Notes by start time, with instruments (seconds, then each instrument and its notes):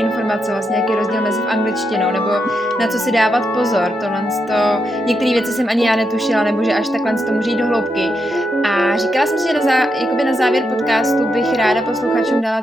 Already playing: bassoon C#3, clarinet E4, oboe A4, flute C#5
0.06 french horn B3
0.27 french horn A3, clarinet A4
0.47 french horn G3
0.67 bassoon F#2, french horn A3, oboe A4, flute F#5
0.87 flute C#6
1.09 french horn B3, oboe F#4, clarinet G#4, flute B5
1.30 clarinet F#4
1.51 bassoon A2, clarinet E4, oboe F#4, flute A5
1.72 flute G#5
1.92 bassoon B2, french horn A3, clarinet D4, oboe A4, flute F#5
2.13 flute D6
2.33 french horn G#3, oboe B4, flute C#6
2.75 french horn F#3, clarinet D4, oboe B4, flute B5
2.96 flute A5 B5
3.17 bassoon C#3, french horn A3, clarinet E4, oboe A4, flute E5
3.38 flute C#6
3.60 flute B5
3.81 flute A5
4.02 bassoon D3, french horn A3, clarinet D4, oboe A4, flute G#5
4.25 flute F#5
4.46 bassoon E2, french horn A3, clarinet C#4, oboe A4, flute F#5
4.90 french horn A3, clarinet C#4, oboe A4, flute E5
5.33 french horn G#3, clarinet B3, oboe B4
5.77 bassoon A2, french horn B3, oboe C#5, flute A5
5.99 french horn A3
6.20 french horn C#4, clarinet A4, oboe C#5, flute B5
6.24 flute A5
6.42 french horn D4
6.62 bassoon F#2, french horn E4, clarinet C#5, oboe C#5, flute A5
6.83 french horn C#4
7.04 bassoon E2, french horn B3, clarinet G#4, oboe B4, flute G#5
7.26 french horn C#4
7.46 french horn D4, clarinet B4, oboe B4, flute B5
7.52 flute G#5
7.88 french horn E4, oboe B4, flute G#5
8.11 french horn G#3
8.30 bassoon F2, french horn F4, clarinet G#4, oboe B4, flute G#5
8.52 french horn C#4
8.72 french horn F4, oboe B4, clarinet C#5, flute G#5
8.93 french horn F#4
9.14 french horn G#4, oboe B4, clarinet B4, flute G#5
9.36 french horn F4
9.55 bassoon F#2, french horn C#4, clarinet A4, oboe A4, flute F#5
9.78 french horn D4
9.99 french horn E4, clarinet B4
10.38 french horn F#4, oboe A4, clarinet A4, flute F#5
10.60 french horn A3
10.80 bassoon D2, french horn D4, oboe B4, flute F#5
11.02 french horn C#4
11.22 french horn D4, clarinet B4, flute G#5
11.27 flute F#5
11.43 french horn E4
11.63 french horn F#4, oboe A4, flute A5
11.84 french horn D4
12.04 bassoon C#2, french horn E4, oboe A4, clarinet A4, flute A5
12.27 french horn C#4